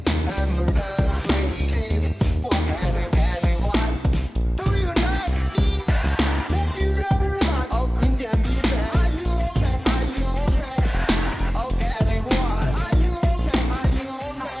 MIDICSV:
0, 0, Header, 1, 3, 480
1, 0, Start_track
1, 0, Tempo, 612245
1, 534, Time_signature, 4, 2, 24, 8
1, 10985, End_track
2, 0, Start_track
2, 0, Title_t, "Analog synth bass"
2, 0, Program_c, 0, 38
2, 54, Note_on_c, 0, 39, 109
2, 222, Note_off_c, 0, 39, 0
2, 293, Note_on_c, 0, 37, 101
2, 629, Note_off_c, 0, 37, 0
2, 773, Note_on_c, 0, 37, 97
2, 941, Note_off_c, 0, 37, 0
2, 1013, Note_on_c, 0, 37, 103
2, 1181, Note_off_c, 0, 37, 0
2, 1253, Note_on_c, 0, 37, 88
2, 1421, Note_off_c, 0, 37, 0
2, 1493, Note_on_c, 0, 39, 105
2, 1661, Note_off_c, 0, 39, 0
2, 1734, Note_on_c, 0, 39, 102
2, 1902, Note_off_c, 0, 39, 0
2, 1974, Note_on_c, 0, 39, 106
2, 2142, Note_off_c, 0, 39, 0
2, 2213, Note_on_c, 0, 32, 96
2, 2381, Note_off_c, 0, 32, 0
2, 2454, Note_on_c, 0, 34, 99
2, 2622, Note_off_c, 0, 34, 0
2, 2813, Note_on_c, 0, 34, 100
2, 2897, Note_off_c, 0, 34, 0
2, 2934, Note_on_c, 0, 34, 94
2, 3102, Note_off_c, 0, 34, 0
2, 3173, Note_on_c, 0, 36, 88
2, 3341, Note_off_c, 0, 36, 0
2, 3413, Note_on_c, 0, 34, 103
2, 3581, Note_off_c, 0, 34, 0
2, 3653, Note_on_c, 0, 34, 103
2, 3821, Note_off_c, 0, 34, 0
2, 3893, Note_on_c, 0, 34, 100
2, 4061, Note_off_c, 0, 34, 0
2, 4133, Note_on_c, 0, 36, 90
2, 4301, Note_off_c, 0, 36, 0
2, 4373, Note_on_c, 0, 37, 112
2, 4541, Note_off_c, 0, 37, 0
2, 4733, Note_on_c, 0, 37, 99
2, 4817, Note_off_c, 0, 37, 0
2, 4853, Note_on_c, 0, 37, 103
2, 5021, Note_off_c, 0, 37, 0
2, 5093, Note_on_c, 0, 39, 94
2, 5261, Note_off_c, 0, 39, 0
2, 5333, Note_on_c, 0, 37, 106
2, 5501, Note_off_c, 0, 37, 0
2, 5574, Note_on_c, 0, 37, 101
2, 5742, Note_off_c, 0, 37, 0
2, 5813, Note_on_c, 0, 37, 103
2, 5981, Note_off_c, 0, 37, 0
2, 6053, Note_on_c, 0, 34, 103
2, 6389, Note_off_c, 0, 34, 0
2, 6653, Note_on_c, 0, 34, 93
2, 6737, Note_off_c, 0, 34, 0
2, 6773, Note_on_c, 0, 34, 103
2, 6941, Note_off_c, 0, 34, 0
2, 7014, Note_on_c, 0, 34, 83
2, 7182, Note_off_c, 0, 34, 0
2, 7253, Note_on_c, 0, 34, 106
2, 7421, Note_off_c, 0, 34, 0
2, 7493, Note_on_c, 0, 34, 103
2, 7661, Note_off_c, 0, 34, 0
2, 7733, Note_on_c, 0, 34, 112
2, 7901, Note_off_c, 0, 34, 0
2, 7973, Note_on_c, 0, 29, 103
2, 8309, Note_off_c, 0, 29, 0
2, 8573, Note_on_c, 0, 29, 97
2, 8657, Note_off_c, 0, 29, 0
2, 8693, Note_on_c, 0, 29, 100
2, 8861, Note_off_c, 0, 29, 0
2, 8934, Note_on_c, 0, 29, 86
2, 9102, Note_off_c, 0, 29, 0
2, 9173, Note_on_c, 0, 29, 105
2, 9341, Note_off_c, 0, 29, 0
2, 9414, Note_on_c, 0, 29, 103
2, 9582, Note_off_c, 0, 29, 0
2, 9653, Note_on_c, 0, 29, 110
2, 9894, Note_on_c, 0, 32, 91
2, 9905, Note_off_c, 0, 29, 0
2, 10062, Note_off_c, 0, 32, 0
2, 10133, Note_on_c, 0, 34, 102
2, 10301, Note_off_c, 0, 34, 0
2, 10493, Note_on_c, 0, 34, 98
2, 10577, Note_off_c, 0, 34, 0
2, 10613, Note_on_c, 0, 34, 98
2, 10781, Note_off_c, 0, 34, 0
2, 10853, Note_on_c, 0, 36, 88
2, 10985, Note_off_c, 0, 36, 0
2, 10985, End_track
3, 0, Start_track
3, 0, Title_t, "Drums"
3, 52, Note_on_c, 9, 38, 113
3, 52, Note_on_c, 9, 42, 89
3, 130, Note_off_c, 9, 38, 0
3, 130, Note_off_c, 9, 42, 0
3, 293, Note_on_c, 9, 42, 71
3, 371, Note_off_c, 9, 42, 0
3, 533, Note_on_c, 9, 36, 102
3, 534, Note_on_c, 9, 42, 75
3, 612, Note_off_c, 9, 36, 0
3, 612, Note_off_c, 9, 42, 0
3, 773, Note_on_c, 9, 36, 97
3, 774, Note_on_c, 9, 42, 81
3, 852, Note_off_c, 9, 36, 0
3, 852, Note_off_c, 9, 42, 0
3, 1012, Note_on_c, 9, 42, 84
3, 1014, Note_on_c, 9, 38, 118
3, 1090, Note_off_c, 9, 42, 0
3, 1092, Note_off_c, 9, 38, 0
3, 1252, Note_on_c, 9, 42, 63
3, 1331, Note_off_c, 9, 42, 0
3, 1492, Note_on_c, 9, 42, 78
3, 1571, Note_off_c, 9, 42, 0
3, 1734, Note_on_c, 9, 36, 102
3, 1734, Note_on_c, 9, 45, 88
3, 1736, Note_on_c, 9, 42, 78
3, 1812, Note_off_c, 9, 36, 0
3, 1812, Note_off_c, 9, 45, 0
3, 1814, Note_off_c, 9, 42, 0
3, 1972, Note_on_c, 9, 38, 116
3, 1972, Note_on_c, 9, 42, 87
3, 2050, Note_off_c, 9, 38, 0
3, 2050, Note_off_c, 9, 42, 0
3, 2212, Note_on_c, 9, 42, 67
3, 2212, Note_on_c, 9, 47, 66
3, 2291, Note_off_c, 9, 42, 0
3, 2291, Note_off_c, 9, 47, 0
3, 2453, Note_on_c, 9, 42, 80
3, 2453, Note_on_c, 9, 49, 95
3, 2454, Note_on_c, 9, 36, 108
3, 2532, Note_off_c, 9, 36, 0
3, 2532, Note_off_c, 9, 42, 0
3, 2532, Note_off_c, 9, 49, 0
3, 2693, Note_on_c, 9, 36, 95
3, 2694, Note_on_c, 9, 42, 83
3, 2772, Note_off_c, 9, 36, 0
3, 2772, Note_off_c, 9, 42, 0
3, 2932, Note_on_c, 9, 42, 84
3, 2934, Note_on_c, 9, 38, 116
3, 3010, Note_off_c, 9, 42, 0
3, 3013, Note_off_c, 9, 38, 0
3, 3172, Note_on_c, 9, 42, 65
3, 3173, Note_on_c, 9, 36, 84
3, 3251, Note_off_c, 9, 42, 0
3, 3252, Note_off_c, 9, 36, 0
3, 3412, Note_on_c, 9, 42, 73
3, 3491, Note_off_c, 9, 42, 0
3, 3654, Note_on_c, 9, 45, 94
3, 3656, Note_on_c, 9, 42, 76
3, 3732, Note_off_c, 9, 45, 0
3, 3734, Note_off_c, 9, 42, 0
3, 3891, Note_on_c, 9, 38, 116
3, 3892, Note_on_c, 9, 42, 85
3, 3970, Note_off_c, 9, 38, 0
3, 3970, Note_off_c, 9, 42, 0
3, 4133, Note_on_c, 9, 42, 69
3, 4211, Note_off_c, 9, 42, 0
3, 4373, Note_on_c, 9, 36, 109
3, 4373, Note_on_c, 9, 42, 80
3, 4452, Note_off_c, 9, 36, 0
3, 4452, Note_off_c, 9, 42, 0
3, 4613, Note_on_c, 9, 36, 96
3, 4614, Note_on_c, 9, 42, 80
3, 4691, Note_off_c, 9, 36, 0
3, 4692, Note_off_c, 9, 42, 0
3, 4851, Note_on_c, 9, 42, 82
3, 4853, Note_on_c, 9, 38, 116
3, 4929, Note_off_c, 9, 42, 0
3, 4931, Note_off_c, 9, 38, 0
3, 5092, Note_on_c, 9, 42, 62
3, 5170, Note_off_c, 9, 42, 0
3, 5332, Note_on_c, 9, 42, 76
3, 5410, Note_off_c, 9, 42, 0
3, 5573, Note_on_c, 9, 36, 103
3, 5573, Note_on_c, 9, 45, 92
3, 5575, Note_on_c, 9, 42, 76
3, 5651, Note_off_c, 9, 45, 0
3, 5652, Note_off_c, 9, 36, 0
3, 5653, Note_off_c, 9, 42, 0
3, 5811, Note_on_c, 9, 38, 115
3, 5812, Note_on_c, 9, 42, 89
3, 5890, Note_off_c, 9, 38, 0
3, 5890, Note_off_c, 9, 42, 0
3, 6052, Note_on_c, 9, 42, 71
3, 6131, Note_off_c, 9, 42, 0
3, 6293, Note_on_c, 9, 36, 109
3, 6293, Note_on_c, 9, 42, 78
3, 6372, Note_off_c, 9, 36, 0
3, 6372, Note_off_c, 9, 42, 0
3, 6533, Note_on_c, 9, 36, 94
3, 6533, Note_on_c, 9, 42, 83
3, 6611, Note_off_c, 9, 36, 0
3, 6612, Note_off_c, 9, 42, 0
3, 6771, Note_on_c, 9, 42, 89
3, 6773, Note_on_c, 9, 38, 118
3, 6850, Note_off_c, 9, 42, 0
3, 6852, Note_off_c, 9, 38, 0
3, 7012, Note_on_c, 9, 42, 65
3, 7013, Note_on_c, 9, 36, 87
3, 7090, Note_off_c, 9, 42, 0
3, 7092, Note_off_c, 9, 36, 0
3, 7252, Note_on_c, 9, 42, 76
3, 7331, Note_off_c, 9, 42, 0
3, 7493, Note_on_c, 9, 45, 95
3, 7495, Note_on_c, 9, 42, 79
3, 7572, Note_off_c, 9, 45, 0
3, 7574, Note_off_c, 9, 42, 0
3, 7731, Note_on_c, 9, 38, 116
3, 7732, Note_on_c, 9, 42, 87
3, 7810, Note_off_c, 9, 38, 0
3, 7810, Note_off_c, 9, 42, 0
3, 7972, Note_on_c, 9, 42, 71
3, 8051, Note_off_c, 9, 42, 0
3, 8213, Note_on_c, 9, 36, 108
3, 8213, Note_on_c, 9, 42, 78
3, 8292, Note_off_c, 9, 36, 0
3, 8292, Note_off_c, 9, 42, 0
3, 8453, Note_on_c, 9, 36, 94
3, 8454, Note_on_c, 9, 42, 83
3, 8532, Note_off_c, 9, 36, 0
3, 8532, Note_off_c, 9, 42, 0
3, 8691, Note_on_c, 9, 42, 85
3, 8694, Note_on_c, 9, 38, 115
3, 8770, Note_off_c, 9, 42, 0
3, 8772, Note_off_c, 9, 38, 0
3, 8932, Note_on_c, 9, 42, 64
3, 9010, Note_off_c, 9, 42, 0
3, 9172, Note_on_c, 9, 42, 77
3, 9250, Note_off_c, 9, 42, 0
3, 9413, Note_on_c, 9, 45, 95
3, 9414, Note_on_c, 9, 36, 104
3, 9415, Note_on_c, 9, 42, 76
3, 9491, Note_off_c, 9, 45, 0
3, 9492, Note_off_c, 9, 36, 0
3, 9493, Note_off_c, 9, 42, 0
3, 9651, Note_on_c, 9, 38, 117
3, 9652, Note_on_c, 9, 42, 88
3, 9729, Note_off_c, 9, 38, 0
3, 9730, Note_off_c, 9, 42, 0
3, 9892, Note_on_c, 9, 42, 70
3, 9892, Note_on_c, 9, 47, 69
3, 9971, Note_off_c, 9, 42, 0
3, 9971, Note_off_c, 9, 47, 0
3, 10133, Note_on_c, 9, 36, 109
3, 10133, Note_on_c, 9, 42, 78
3, 10211, Note_off_c, 9, 42, 0
3, 10212, Note_off_c, 9, 36, 0
3, 10373, Note_on_c, 9, 36, 98
3, 10373, Note_on_c, 9, 42, 81
3, 10451, Note_off_c, 9, 36, 0
3, 10452, Note_off_c, 9, 42, 0
3, 10611, Note_on_c, 9, 42, 85
3, 10613, Note_on_c, 9, 38, 117
3, 10690, Note_off_c, 9, 42, 0
3, 10692, Note_off_c, 9, 38, 0
3, 10851, Note_on_c, 9, 42, 66
3, 10853, Note_on_c, 9, 36, 87
3, 10930, Note_off_c, 9, 42, 0
3, 10931, Note_off_c, 9, 36, 0
3, 10985, End_track
0, 0, End_of_file